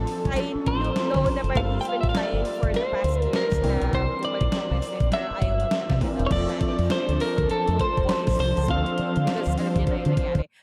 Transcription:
0.00 0.63 F3 medium
0.00 0.63 C4 medium
0.00 0.64 D4 medium
0.00 0.64 A4 medium
0.00 0.72 A4 medium
0.07 open hi-hat medium
0.25 0.34 C2 medium
0.25 kick medium
0.25 closed hi-hat medium
0.36 snare medium
0.36 closed hi-hat medium
0.55 muted fingered electric bass stroke soft
0.66 0.89 A1 loud
0.66 1.56 F3 medium
0.66 1.56 C4 soft
0.66 1.56 D4 soft
0.66 1.56 A4 medium
0.66 1.57 C5 medium
0.66 kick loud
0.66 closed hi-hat medium
0.84 closed hi-hat soft
0.96 snare loud
0.96 closed hi-hat medium
1.14 1.23 D3 loud
1.14 kick medium
1.14 snare medium
1.26 kick medium
1.26 open hi-hat medium
1.44 1.52 F#1 medium
1.44 closed hi-hat soft
1.55 1.78 G1 loud
1.55 3.59 G3 medium
1.55 3.59 A#3 medium
1.55 3.60 F4 medium
1.55 3.60 A4 medium
1.55 1.80 F5 loud
1.55 kick loud
1.55 closed hi-hat medium
1.81 1.89 G5 medium
1.85 2.00 F5 medium
1.85 closed hi-hat medium
2.01 2.12 A1 medium
2.01 2.09 E5 medium
2.01 kick loud
2.01 closed hi-hat soft
2.09 2.16 F5 medium
2.15 2.76 D5 medium
2.15 snare loud
2.15 closed hi-hat medium
2.33 2.42 G1 medium
2.45 open hi-hat medium
2.63 2.71 G1 medium
2.63 kick medium
2.63 closed hi-hat medium
2.74 3.22 C5 medium
2.74 snare medium
2.74 closed hi-hat medium
2.92 muted fingered electric bass stroke medium
3.04 3.26 D2 medium
3.04 closed hi-hat medium
3.22 3.35 A#4 medium
3.22 closed hi-hat soft
3.33 3.94 A#4 medium
3.33 snare loud
3.33 closed hi-hat medium
3.52 3.61 D2 medium
3.52 kick loud
3.52 snare medium
3.62 3.77 C2 loud
3.62 5.96 E3 medium
3.62 5.97 C4 medium
3.62 5.97 D4 medium
3.62 5.98 A#4 medium
3.62 open hi-hat medium
3.82 3.90 B1 loud
3.82 closed hi-hat medium
3.93 4.07 C2 loud
3.93 4.24 C5 medium
3.93 kick medium
3.93 closed hi-hat medium
4.23 5.13 D5 medium
4.23 closed hi-hat medium
4.41 4.50 A#1 medium
4.41 kick loud
4.41 closed hi-hat soft
4.52 muted fingered electric bass stroke soft
4.52 snare loud
4.52 closed hi-hat medium
4.71 4.79 C2 medium
4.82 open hi-hat medium
5.00 5.09 A#1 medium
5.00 kick medium
5.00 closed hi-hat medium
5.12 5.98 E5 medium
5.12 snare medium
5.12 closed hi-hat medium
5.31 muted fingered electric bass stroke soft
5.42 5.64 G1 medium
5.42 kick loud
5.42 closed hi-hat medium
5.60 closed hi-hat soft
5.71 snare loud
5.71 closed hi-hat medium
5.90 5.98 C3 medium
5.90 kick loud
5.90 snare medium
6.01 6.31 E3 medium
6.01 6.29 C4 medium
6.01 6.30 D4 medium
6.01 6.31 A#4 medium
6.01 kick medium
6.01 open hi-hat medium
6.19 6.28 E1 loud
6.19 closed hi-hat soft
6.27 8.64 F3 medium
6.27 6.31 C#5 medium
6.31 6.44 F1 loud
6.31 10.43 F3 medium
6.31 8.64 C4 medium
6.31 8.66 D4 medium
6.31 8.65 D4 medium
6.31 8.66 A4 medium
6.31 8.65 A4 medium
6.31 6.87 D5 medium
6.31 kick loud
6.31 closed hi-hat medium
6.31 crash medium
6.49 closed hi-hat soft
6.61 muted fingered electric bass stroke soft
6.61 kick loud
6.61 closed hi-hat medium
6.79 6.87 F2 loud
6.79 closed hi-hat soft
6.90 7.21 C5 medium
6.90 snare loud
6.90 closed hi-hat medium
7.09 7.17 D2 medium
7.09 closed hi-hat medium
7.20 7.50 A#4 medium
7.20 open hi-hat medium
7.38 7.47 D2 medium
7.38 kick medium
7.38 closed hi-hat medium
7.50 7.81 A4 medium
7.50 muted fingered electric bass stroke soft
7.50 closed hi-hat medium
7.68 7.77 F2 loud
7.68 closed hi-hat medium
7.79 8.39 C5 medium
7.79 kick loud
7.79 closed hi-hat medium
7.97 8.06 F1 medium
7.97 kick loud
7.97 closed hi-hat soft
8.09 snare loud
8.09 closed hi-hat medium
8.27 8.36 A1 medium
8.27 kick loud
8.27 snare medium
8.27 closed hi-hat soft
8.39 8.53 C2 medium
8.39 8.70 C5 medium
8.39 open hi-hat medium
8.57 8.66 C#2 medium
8.57 closed hi-hat medium
8.68 8.82 D2 loud
8.68 10.43 F3 medium
8.68 10.43 C4 medium
8.68 10.43 D4 medium
8.68 10.43 A4 medium
8.68 10.43 C5 medium
8.68 9.55 F5 loud
8.68 kick loud
8.68 closed hi-hat medium
8.86 closed hi-hat soft
8.98 muted fingered electric bass stroke medium
8.98 closed hi-hat medium
9.16 9.25 D3 medium
9.16 closed hi-hat soft
9.27 snare loud
9.27 closed hi-hat medium
9.46 9.55 D2 medium
9.46 closed hi-hat medium
9.58 open hi-hat medium
9.76 9.84 D2 medium
9.76 kick medium
9.76 closed hi-hat medium
9.87 muted fingered electric bass stroke soft
9.87 kick medium
9.87 closed hi-hat medium
10.05 10.14 D3 medium
10.05 closed hi-hat medium
10.17 kick loud
10.17 closed hi-hat medium
10.35 10.43 D2 medium
10.35 kick medium
10.35 closed hi-hat soft

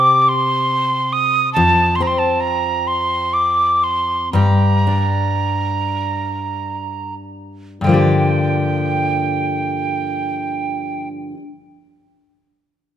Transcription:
0.00 1.55 C3 medium
0.00 2.00 C4 soft
0.00 1.56 G4 medium
0.00 0.22 D6 medium
0.22 0.30 D6 medium
0.29 1.14 C6 medium
1.13 1.52 D#6 medium
1.53 4.33 F2 medium
1.53 1.97 A5 medium
1.96 2.04 C6 medium
2.00 4.46 C4 medium
2.00 2.09 A#5 medium
2.07 2.20 C6 medium
2.18 2.42 A5 medium
2.40 2.89 A#5 medium
2.87 3.35 C6 medium
3.33 3.85 D6 medium
3.83 4.32 C6 medium
4.33 7.80 G2 medium
4.33 7.85 G4 medium
4.33 7.15 A#5 medium
4.87 7.91 D4 medium
7.81 11.31 G2 medium
7.81 11.34 D3 medium
7.81 11.08 G5 medium
7.87 11.37 F3 medium
7.87 11.39 A#3 medium
7.91 11.41 D4 medium
7.91 11.44 G4 medium

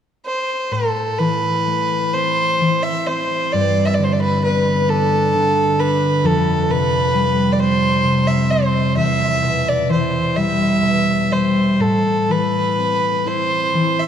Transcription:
0.26 0.73 C5 medium
0.71 3.59 A2 soft
0.71 1.20 A4 medium
1.18 2.60 E3 soft
1.18 2.15 B4 medium
1.67 5.00 A3 soft
2.13 3.07 C4 soft
2.13 2.84 C5 medium
2.61 3.59 E3 soft
2.83 3.08 E5 medium
3.07 4.49 C4 soft
3.07 3.53 C5 medium
3.52 6.31 G2 soft
3.52 3.87 D5 medium
3.85 3.95 E5 medium
3.94 4.05 D5 medium
3.98 5.34 D3 soft
4.04 4.14 C5 medium
4.12 4.21 D5 medium
4.20 4.43 B4 medium
4.43 6.75 B3 soft
4.43 4.90 B4 medium
4.88 5.79 D4 soft
4.88 5.81 A4 medium
5.35 6.31 D3 soft
5.79 8.59 D4 soft
5.79 6.27 B4 medium
6.24 9.02 F2 medium
6.24 6.72 A4 medium
6.69 8.03 C3 soft
6.69 7.54 B4 medium
7.15 9.02 G3 soft
7.52 7.61 D5 medium
7.59 8.49 C4 soft
7.59 8.29 C5 medium
8.04 9.02 C3 soft
8.27 8.52 E5 medium
8.49 9.48 C4 soft
8.49 8.96 C5 medium
8.96 11.84 E2 soft
8.96 9.70 E5 medium
9.42 10.81 B2 soft
9.68 9.90 D5 medium
9.89 10.87 E3 soft
9.89 10.37 C5 medium
10.36 11.30 G3 soft
10.36 11.33 E5 medium
10.82 11.84 B2 soft
11.31 11.84 G3 soft
11.31 11.82 C5 medium
11.80 14.08 A2 soft
11.80 12.32 A4 medium
12.28 13.73 E3 soft
12.28 13.29 B4 medium
12.78 14.08 C4 soft
13.26 14.08 E4 soft
13.26 14.01 C5 medium
13.74 14.08 E3 soft
13.99 14.08 E5 medium

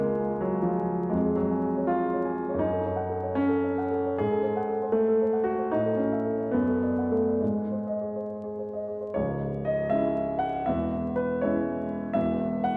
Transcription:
0.00 1.10 C#2 medium
0.00 0.41 G#3 medium
0.00 1.17 A#3 medium
0.00 0.19 F4 soft
0.00 0.12 G#4 soft
0.06 0.25 G#5 soft
0.19 0.38 F4 soft
0.30 0.62 G#4 soft
0.41 0.65 F#3 medium
0.52 0.72 F4 soft
0.62 1.13 F3 medium
0.62 0.84 G#4 soft
0.78 0.97 G#5 soft
0.89 1.09 F4 soft
0.99 1.13 G#4 soft
1.10 2.60 F2 medium
1.10 1.38 G#3 medium
1.25 1.47 G#4 soft
1.36 1.91 F#3 medium
1.36 1.60 C#5 soft
1.51 1.74 G#5 soft
1.64 1.86 G#4 soft
1.77 2.12 C#5 medium
1.87 2.63 F4 medium
2.02 2.23 G#4 medium
2.14 2.35 C#5 soft
2.25 2.47 G#5 medium
2.37 2.59 G#4 soft
2.49 2.63 C#5 soft
2.54 4.10 F#2 medium
2.59 3.36 D#4 medium
2.73 2.95 A4 soft
2.86 3.07 C#5 soft
2.96 3.19 F#5 soft
3.10 3.32 A4 soft
3.23 3.62 C#5 medium
3.35 4.18 C#4 medium
3.49 3.72 A4 medium
3.64 3.86 C#5 medium
3.78 4.01 F#5 soft
3.91 4.14 A4 soft
4.05 4.19 C#5 soft
4.18 5.69 G#2 medium
4.18 4.96 G#4 medium
4.31 4.53 A4 soft
4.43 4.65 C5 soft
4.56 4.78 F#5 medium
4.69 4.90 A4 soft
4.83 5.20 C5 soft
4.92 5.45 A3 medium
5.08 5.29 A4 medium
5.22 5.42 C5 soft
5.33 5.54 F#5 soft
5.44 5.71 F#4 medium
5.44 5.67 A4 soft
5.58 5.72 C5 soft
5.71 6.52 A2 medium
5.71 5.99 D#4 medium
5.86 6.07 A4 soft
5.96 6.53 C#4 medium
5.96 6.20 C#5 soft
6.12 6.35 E5 medium
6.25 6.48 A4 soft
6.38 6.53 C#5 soft
6.51 7.39 F#2 medium
6.51 7.10 B3 medium
6.68 6.91 A4 soft
6.82 7.06 D5 soft
6.98 7.21 F#5 soft
7.12 7.41 A3 medium
7.12 7.36 A4 soft
7.27 7.42 D5 soft
7.40 9.12 G#2 soft
7.40 8.28 G#3 medium
7.57 7.80 G#4 soft
7.72 7.95 C5 soft
7.87 8.09 D#5 soft
8.01 8.24 G#4 soft
8.16 8.57 C5 soft
8.44 8.67 G#4 soft
8.59 8.82 C5 soft
8.73 8.97 D#5 soft
8.88 9.10 G#4 soft
9.01 9.15 C5 soft
9.14 10.63 C#1 medium
9.14 10.63 C#2 medium
9.14 9.66 C#5 medium
9.65 9.91 D#5 medium
9.90 10.62 G#3 medium
9.90 10.62 C#4 medium
9.90 10.62 E4 medium
9.90 10.40 E5 medium
10.39 10.65 F#5 medium
10.66 12.11 E1 soft
10.66 12.11 E2 medium
10.66 11.16 E5 medium
11.16 11.41 B4 medium
11.41 12.11 G#3 medium
11.41 12.12 C#4 medium
11.41 12.12 E4 medium
11.41 12.15 C#5 medium
12.14 12.77 E1 medium
12.14 12.77 E2 medium
12.14 12.64 E5 medium
12.64 12.77 F#5 medium

